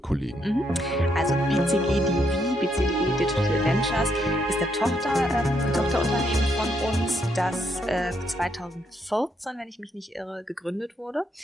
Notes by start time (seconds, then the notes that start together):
0.10 C#2 C#3 G#4 G#5
0.23 G#5
0.32 C#4
0.44 G#4
0.60 F4
0.69 F2
0.99 F2
1.29 C#3
1.58 F3
1.88 C#2
2.18 C#2
2.47 G#1 D#4
2.73 C5
2.77 C2
3.07 C2
3.37 G#2
3.67 C3
3.96 G#1
4.26 G#1
4.85 C#2 F2 C#3, high tom, cabasa
4.96 C#4
5.00 cabasa
5.15 F2, cabasa
5.29 F4, high tom, cabasa
5.45 C#3 G#5, cabasa
5.60 cabasa
5.74 F3, high tom, cabasa
5.89 cabasa
6.04 C#2, cabasa
6.19 high tom, cabasa
6.34 C#2, cabasa
6.49 cabasa
6.64 high tom, cabasa
6.79 cabasa
6.93 F2, cabasa
7.08 high tom, cabasa
7.23 F#1 A#2, cabasa
7.35 F#4, cabasa
7.52 F#3, high tom, cabasa
7.68 cabasa
7.78 A#4
7.82 A#3, cabasa
7.97 high tom, cabasa
8.12 F#2, cabasa
8.27 cabasa
8.42 F#2, high tom, cabasa
8.56 cabasa
8.71 cabasa
8.86 high tom, cabasa
9.01 F#2, cabasa
9.16 cabasa
9.30 F#2, high tom, cabasa
9.45 cabasa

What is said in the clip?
Kollegen. Mhm. Also BCG DV, BCG Digital Ventures, ist eine Tochter, ähm, ein Tochterunternehmen von uns, das äh, 2014, wenn ich mich nicht irre, gegründet wurde.